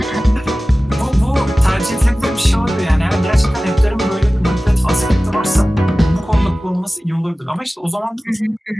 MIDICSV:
0, 0, Header, 1, 4, 480
1, 0, Start_track
1, 0, Key_signature, 4, "major"
1, 0, Tempo, 442152
1, 749, Time_signature, 4, 2, 24, 8
1, 9418, End_track
2, 0, Start_track
2, 0, Title_t, "Steel pan"
2, 0, Program_c, 0, 114
2, 21, Note_on_c, 0, 63, 84
2, 26, Note_on_c, 0, 66, 72
2, 36, Note_on_c, 0, 71, 88
2, 98, Note_off_c, 0, 63, 0
2, 101, Note_off_c, 0, 66, 0
2, 106, Note_off_c, 0, 71, 0
2, 139, Note_on_c, 0, 63, 84
2, 151, Note_on_c, 0, 66, 74
2, 158, Note_on_c, 0, 71, 94
2, 361, Note_off_c, 0, 63, 0
2, 367, Note_off_c, 0, 66, 0
2, 371, Note_off_c, 0, 71, 0
2, 508, Note_on_c, 0, 63, 81
2, 522, Note_on_c, 0, 66, 77
2, 525, Note_on_c, 0, 71, 92
2, 749, Note_off_c, 0, 63, 0
2, 756, Note_off_c, 0, 66, 0
2, 757, Note_off_c, 0, 71, 0
2, 977, Note_on_c, 0, 61, 76
2, 990, Note_on_c, 0, 64, 75
2, 998, Note_on_c, 0, 68, 88
2, 1273, Note_off_c, 0, 61, 0
2, 1280, Note_off_c, 0, 64, 0
2, 1284, Note_off_c, 0, 68, 0
2, 1466, Note_on_c, 0, 61, 78
2, 1474, Note_on_c, 0, 64, 78
2, 1480, Note_on_c, 0, 68, 91
2, 1542, Note_off_c, 0, 61, 0
2, 1546, Note_off_c, 0, 64, 0
2, 1550, Note_off_c, 0, 68, 0
2, 1595, Note_on_c, 0, 61, 90
2, 1605, Note_on_c, 0, 64, 85
2, 1608, Note_on_c, 0, 68, 95
2, 1810, Note_off_c, 0, 61, 0
2, 1815, Note_off_c, 0, 64, 0
2, 1817, Note_off_c, 0, 68, 0
2, 1942, Note_on_c, 0, 61, 79
2, 1946, Note_on_c, 0, 64, 78
2, 1955, Note_on_c, 0, 71, 91
2, 2021, Note_off_c, 0, 61, 0
2, 2023, Note_off_c, 0, 64, 0
2, 2027, Note_off_c, 0, 71, 0
2, 2068, Note_on_c, 0, 61, 82
2, 2078, Note_on_c, 0, 64, 78
2, 2081, Note_on_c, 0, 68, 86
2, 2287, Note_off_c, 0, 61, 0
2, 2292, Note_off_c, 0, 64, 0
2, 2294, Note_off_c, 0, 68, 0
2, 2444, Note_on_c, 0, 61, 88
2, 2446, Note_on_c, 0, 64, 78
2, 2457, Note_on_c, 0, 68, 99
2, 2678, Note_off_c, 0, 61, 0
2, 2679, Note_off_c, 0, 64, 0
2, 2685, Note_off_c, 0, 68, 0
2, 2908, Note_on_c, 0, 61, 81
2, 2916, Note_on_c, 0, 66, 74
2, 2920, Note_on_c, 0, 69, 98
2, 3200, Note_off_c, 0, 61, 0
2, 3204, Note_off_c, 0, 66, 0
2, 3206, Note_off_c, 0, 69, 0
2, 3391, Note_on_c, 0, 61, 81
2, 3395, Note_on_c, 0, 66, 76
2, 3404, Note_on_c, 0, 69, 89
2, 3466, Note_off_c, 0, 61, 0
2, 3468, Note_off_c, 0, 66, 0
2, 3473, Note_off_c, 0, 69, 0
2, 3515, Note_on_c, 0, 61, 88
2, 3517, Note_on_c, 0, 66, 85
2, 3527, Note_on_c, 0, 69, 99
2, 3731, Note_off_c, 0, 61, 0
2, 3732, Note_off_c, 0, 66, 0
2, 3737, Note_off_c, 0, 69, 0
2, 3860, Note_on_c, 0, 61, 83
2, 3870, Note_on_c, 0, 66, 79
2, 3879, Note_on_c, 0, 69, 86
2, 3941, Note_off_c, 0, 61, 0
2, 3946, Note_off_c, 0, 66, 0
2, 3950, Note_off_c, 0, 69, 0
2, 3985, Note_on_c, 0, 61, 89
2, 3994, Note_on_c, 0, 66, 76
2, 4002, Note_on_c, 0, 69, 91
2, 4206, Note_off_c, 0, 61, 0
2, 4211, Note_off_c, 0, 66, 0
2, 4215, Note_off_c, 0, 69, 0
2, 4338, Note_on_c, 0, 61, 94
2, 4349, Note_on_c, 0, 66, 76
2, 4354, Note_on_c, 0, 69, 101
2, 4586, Note_off_c, 0, 61, 0
2, 4591, Note_off_c, 0, 66, 0
2, 4594, Note_off_c, 0, 69, 0
2, 4823, Note_on_c, 0, 63, 83
2, 4829, Note_on_c, 0, 66, 79
2, 4840, Note_on_c, 0, 71, 95
2, 5118, Note_off_c, 0, 63, 0
2, 5121, Note_off_c, 0, 66, 0
2, 5126, Note_off_c, 0, 71, 0
2, 5299, Note_on_c, 0, 63, 85
2, 5312, Note_on_c, 0, 66, 78
2, 5319, Note_on_c, 0, 71, 96
2, 5380, Note_off_c, 0, 63, 0
2, 5387, Note_off_c, 0, 66, 0
2, 5390, Note_off_c, 0, 71, 0
2, 5434, Note_on_c, 0, 63, 94
2, 5441, Note_on_c, 0, 66, 82
2, 5451, Note_on_c, 0, 71, 97
2, 5651, Note_off_c, 0, 63, 0
2, 5654, Note_off_c, 0, 66, 0
2, 5659, Note_off_c, 0, 71, 0
2, 5794, Note_on_c, 0, 63, 88
2, 5804, Note_on_c, 0, 66, 82
2, 5808, Note_on_c, 0, 71, 91
2, 5868, Note_off_c, 0, 63, 0
2, 5873, Note_off_c, 0, 66, 0
2, 5875, Note_off_c, 0, 71, 0
2, 5905, Note_on_c, 0, 63, 86
2, 5917, Note_on_c, 0, 66, 75
2, 5925, Note_on_c, 0, 73, 91
2, 6126, Note_off_c, 0, 63, 0
2, 6132, Note_off_c, 0, 66, 0
2, 6136, Note_off_c, 0, 73, 0
2, 6265, Note_on_c, 0, 63, 88
2, 6273, Note_on_c, 0, 66, 84
2, 6285, Note_on_c, 0, 71, 93
2, 6505, Note_off_c, 0, 71, 0
2, 6509, Note_off_c, 0, 63, 0
2, 6513, Note_off_c, 0, 66, 0
2, 6518, Note_on_c, 0, 71, 87
2, 6519, Note_on_c, 0, 68, 69
2, 6521, Note_on_c, 0, 64, 75
2, 6652, Note_off_c, 0, 71, 0
2, 6653, Note_off_c, 0, 68, 0
2, 6654, Note_off_c, 0, 64, 0
2, 6876, Note_on_c, 0, 64, 80
2, 6877, Note_on_c, 0, 68, 73
2, 6880, Note_on_c, 0, 71, 88
2, 7099, Note_off_c, 0, 64, 0
2, 7100, Note_off_c, 0, 68, 0
2, 7101, Note_off_c, 0, 71, 0
2, 9418, End_track
3, 0, Start_track
3, 0, Title_t, "Fingered electric bass"
3, 0, Program_c, 1, 33
3, 748, Note_on_c, 1, 37, 90
3, 1141, Note_off_c, 1, 37, 0
3, 1232, Note_on_c, 1, 37, 86
3, 1623, Note_off_c, 1, 37, 0
3, 1706, Note_on_c, 1, 32, 89
3, 1904, Note_off_c, 1, 32, 0
3, 2659, Note_on_c, 1, 42, 90
3, 3056, Note_off_c, 1, 42, 0
3, 3146, Note_on_c, 1, 42, 83
3, 3540, Note_off_c, 1, 42, 0
3, 3621, Note_on_c, 1, 37, 88
3, 3822, Note_off_c, 1, 37, 0
3, 4585, Note_on_c, 1, 35, 96
3, 4980, Note_off_c, 1, 35, 0
3, 5069, Note_on_c, 1, 35, 93
3, 5462, Note_off_c, 1, 35, 0
3, 5545, Note_on_c, 1, 42, 95
3, 5744, Note_off_c, 1, 42, 0
3, 6028, Note_on_c, 1, 44, 89
3, 6246, Note_off_c, 1, 44, 0
3, 6266, Note_on_c, 1, 42, 86
3, 6485, Note_off_c, 1, 42, 0
3, 6509, Note_on_c, 1, 40, 84
3, 6648, Note_off_c, 1, 40, 0
3, 6871, Note_on_c, 1, 40, 95
3, 7096, Note_off_c, 1, 40, 0
3, 9418, End_track
4, 0, Start_track
4, 0, Title_t, "Drums"
4, 22, Note_on_c, 9, 42, 84
4, 131, Note_off_c, 9, 42, 0
4, 143, Note_on_c, 9, 63, 62
4, 149, Note_on_c, 9, 42, 62
4, 251, Note_off_c, 9, 63, 0
4, 257, Note_off_c, 9, 42, 0
4, 267, Note_on_c, 9, 36, 87
4, 271, Note_on_c, 9, 42, 60
4, 376, Note_off_c, 9, 36, 0
4, 379, Note_off_c, 9, 42, 0
4, 496, Note_on_c, 9, 64, 69
4, 513, Note_on_c, 9, 37, 83
4, 513, Note_on_c, 9, 42, 84
4, 605, Note_off_c, 9, 64, 0
4, 621, Note_off_c, 9, 37, 0
4, 621, Note_off_c, 9, 42, 0
4, 641, Note_on_c, 9, 42, 61
4, 749, Note_off_c, 9, 42, 0
4, 751, Note_on_c, 9, 36, 103
4, 760, Note_on_c, 9, 42, 65
4, 859, Note_off_c, 9, 36, 0
4, 861, Note_on_c, 9, 63, 64
4, 868, Note_off_c, 9, 42, 0
4, 969, Note_off_c, 9, 63, 0
4, 973, Note_on_c, 9, 63, 64
4, 994, Note_on_c, 9, 37, 81
4, 994, Note_on_c, 9, 42, 82
4, 1082, Note_off_c, 9, 63, 0
4, 1103, Note_off_c, 9, 37, 0
4, 1103, Note_off_c, 9, 42, 0
4, 1114, Note_on_c, 9, 42, 63
4, 1222, Note_on_c, 9, 64, 64
4, 1223, Note_off_c, 9, 42, 0
4, 1226, Note_on_c, 9, 36, 78
4, 1226, Note_on_c, 9, 42, 60
4, 1331, Note_off_c, 9, 64, 0
4, 1334, Note_off_c, 9, 42, 0
4, 1335, Note_off_c, 9, 36, 0
4, 1456, Note_on_c, 9, 64, 71
4, 1474, Note_on_c, 9, 37, 78
4, 1474, Note_on_c, 9, 42, 82
4, 1565, Note_off_c, 9, 64, 0
4, 1583, Note_off_c, 9, 37, 0
4, 1583, Note_off_c, 9, 42, 0
4, 1595, Note_on_c, 9, 42, 56
4, 1702, Note_on_c, 9, 63, 63
4, 1704, Note_off_c, 9, 42, 0
4, 1706, Note_on_c, 9, 36, 97
4, 1712, Note_on_c, 9, 42, 58
4, 1810, Note_off_c, 9, 63, 0
4, 1815, Note_off_c, 9, 36, 0
4, 1821, Note_off_c, 9, 42, 0
4, 1825, Note_on_c, 9, 37, 77
4, 1933, Note_off_c, 9, 37, 0
4, 1949, Note_on_c, 9, 42, 80
4, 2058, Note_off_c, 9, 42, 0
4, 2062, Note_on_c, 9, 63, 65
4, 2075, Note_on_c, 9, 42, 54
4, 2171, Note_off_c, 9, 63, 0
4, 2184, Note_off_c, 9, 42, 0
4, 2186, Note_on_c, 9, 36, 87
4, 2193, Note_on_c, 9, 42, 59
4, 2295, Note_off_c, 9, 36, 0
4, 2301, Note_off_c, 9, 42, 0
4, 2415, Note_on_c, 9, 64, 78
4, 2426, Note_on_c, 9, 37, 84
4, 2426, Note_on_c, 9, 42, 77
4, 2524, Note_off_c, 9, 64, 0
4, 2535, Note_off_c, 9, 37, 0
4, 2535, Note_off_c, 9, 42, 0
4, 2548, Note_on_c, 9, 42, 57
4, 2657, Note_off_c, 9, 42, 0
4, 2663, Note_on_c, 9, 36, 106
4, 2664, Note_on_c, 9, 42, 58
4, 2771, Note_off_c, 9, 36, 0
4, 2773, Note_off_c, 9, 42, 0
4, 2782, Note_on_c, 9, 63, 80
4, 2891, Note_off_c, 9, 63, 0
4, 2896, Note_on_c, 9, 63, 69
4, 2901, Note_on_c, 9, 37, 82
4, 2901, Note_on_c, 9, 42, 74
4, 3004, Note_off_c, 9, 63, 0
4, 3010, Note_off_c, 9, 37, 0
4, 3010, Note_off_c, 9, 42, 0
4, 3023, Note_on_c, 9, 42, 60
4, 3132, Note_off_c, 9, 42, 0
4, 3142, Note_on_c, 9, 42, 57
4, 3144, Note_on_c, 9, 36, 76
4, 3146, Note_on_c, 9, 64, 71
4, 3251, Note_off_c, 9, 42, 0
4, 3252, Note_off_c, 9, 36, 0
4, 3255, Note_off_c, 9, 64, 0
4, 3376, Note_on_c, 9, 64, 72
4, 3377, Note_on_c, 9, 37, 84
4, 3377, Note_on_c, 9, 42, 84
4, 3485, Note_off_c, 9, 37, 0
4, 3485, Note_off_c, 9, 42, 0
4, 3485, Note_off_c, 9, 64, 0
4, 3501, Note_on_c, 9, 42, 55
4, 3609, Note_off_c, 9, 42, 0
4, 3610, Note_on_c, 9, 42, 56
4, 3617, Note_on_c, 9, 63, 63
4, 3620, Note_on_c, 9, 36, 110
4, 3719, Note_off_c, 9, 42, 0
4, 3726, Note_off_c, 9, 63, 0
4, 3729, Note_off_c, 9, 36, 0
4, 3736, Note_on_c, 9, 37, 85
4, 3845, Note_off_c, 9, 37, 0
4, 3851, Note_on_c, 9, 42, 77
4, 3960, Note_off_c, 9, 42, 0
4, 3974, Note_on_c, 9, 42, 63
4, 3984, Note_on_c, 9, 63, 59
4, 4083, Note_off_c, 9, 42, 0
4, 4091, Note_on_c, 9, 42, 67
4, 4093, Note_off_c, 9, 63, 0
4, 4101, Note_on_c, 9, 36, 84
4, 4200, Note_off_c, 9, 42, 0
4, 4210, Note_off_c, 9, 36, 0
4, 4334, Note_on_c, 9, 37, 84
4, 4334, Note_on_c, 9, 42, 88
4, 4339, Note_on_c, 9, 64, 59
4, 4443, Note_off_c, 9, 37, 0
4, 4443, Note_off_c, 9, 42, 0
4, 4447, Note_off_c, 9, 64, 0
4, 4461, Note_on_c, 9, 42, 62
4, 4570, Note_off_c, 9, 42, 0
4, 4584, Note_on_c, 9, 42, 71
4, 4587, Note_on_c, 9, 36, 119
4, 4693, Note_off_c, 9, 42, 0
4, 4695, Note_off_c, 9, 36, 0
4, 4700, Note_on_c, 9, 63, 61
4, 4809, Note_off_c, 9, 63, 0
4, 4825, Note_on_c, 9, 63, 58
4, 4825, Note_on_c, 9, 64, 56
4, 4830, Note_on_c, 9, 37, 77
4, 4830, Note_on_c, 9, 42, 81
4, 4934, Note_off_c, 9, 63, 0
4, 4934, Note_off_c, 9, 64, 0
4, 4939, Note_off_c, 9, 37, 0
4, 4939, Note_off_c, 9, 42, 0
4, 4954, Note_on_c, 9, 42, 68
4, 5059, Note_on_c, 9, 64, 57
4, 5063, Note_off_c, 9, 42, 0
4, 5068, Note_on_c, 9, 36, 86
4, 5069, Note_on_c, 9, 42, 61
4, 5168, Note_off_c, 9, 64, 0
4, 5176, Note_off_c, 9, 36, 0
4, 5177, Note_off_c, 9, 42, 0
4, 5296, Note_on_c, 9, 64, 63
4, 5306, Note_on_c, 9, 37, 84
4, 5306, Note_on_c, 9, 42, 85
4, 5404, Note_off_c, 9, 64, 0
4, 5414, Note_off_c, 9, 37, 0
4, 5414, Note_off_c, 9, 42, 0
4, 5419, Note_on_c, 9, 42, 62
4, 5424, Note_on_c, 9, 63, 58
4, 5527, Note_off_c, 9, 42, 0
4, 5532, Note_off_c, 9, 63, 0
4, 5534, Note_on_c, 9, 38, 60
4, 5537, Note_on_c, 9, 63, 65
4, 5544, Note_on_c, 9, 36, 103
4, 5642, Note_off_c, 9, 38, 0
4, 5645, Note_off_c, 9, 63, 0
4, 5653, Note_off_c, 9, 36, 0
4, 5782, Note_on_c, 9, 48, 75
4, 5891, Note_off_c, 9, 48, 0
4, 5904, Note_on_c, 9, 63, 63
4, 5909, Note_on_c, 9, 48, 66
4, 6012, Note_off_c, 9, 63, 0
4, 6018, Note_off_c, 9, 48, 0
4, 6026, Note_on_c, 9, 36, 80
4, 6026, Note_on_c, 9, 47, 87
4, 6134, Note_off_c, 9, 47, 0
4, 6135, Note_off_c, 9, 36, 0
4, 6143, Note_on_c, 9, 63, 57
4, 6251, Note_off_c, 9, 63, 0
4, 6260, Note_on_c, 9, 64, 66
4, 6262, Note_on_c, 9, 43, 87
4, 6368, Note_off_c, 9, 64, 0
4, 6371, Note_off_c, 9, 43, 0
4, 6384, Note_on_c, 9, 43, 91
4, 6386, Note_on_c, 9, 64, 69
4, 6493, Note_off_c, 9, 43, 0
4, 6495, Note_off_c, 9, 64, 0
4, 6500, Note_on_c, 9, 38, 89
4, 6505, Note_on_c, 9, 63, 80
4, 6507, Note_on_c, 9, 36, 100
4, 6609, Note_off_c, 9, 38, 0
4, 6614, Note_off_c, 9, 63, 0
4, 6615, Note_off_c, 9, 36, 0
4, 6859, Note_on_c, 9, 63, 83
4, 6866, Note_on_c, 9, 49, 91
4, 6872, Note_on_c, 9, 36, 108
4, 6967, Note_off_c, 9, 63, 0
4, 6974, Note_off_c, 9, 49, 0
4, 6981, Note_off_c, 9, 36, 0
4, 9418, End_track
0, 0, End_of_file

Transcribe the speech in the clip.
bu, bu tercih edilebilir bir şey olabilir. Yani eğer gerçekten app'lerin böyle bir manipülatif aspekti varsa bu, bu konuda kullanılması iyi olabilir. Ama işte o zaman da,